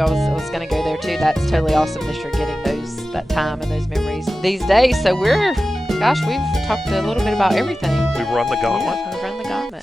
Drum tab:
HH |x-x-x-----|x-x-x-x-x-|x-x-x-x-x-|x-x-x-x-x-|
SD |------o---|------o---|------o---|------o---|
T1 |-------o--|----------|----------|----------|
T2 |--------o-|----------|----------|----------|
FT |---------o|----------|----------|----------|
BD |o---o-----|o---o-----|o---o-----|o---o-----|

HH |x-x-x-x---|----------|
SD |------o-o-|----------|
T1 |----------|----------|
T2 |----------|----------|
FT |---------o|----------|
BD |o---o-----|----------|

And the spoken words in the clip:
I was I was going to go there too. That's totally awesome that you're getting those that time and those memories these days. So we're, gosh, we've talked a little bit about everything. We've run the gauntlet. Yeah, we've run the gauntlet.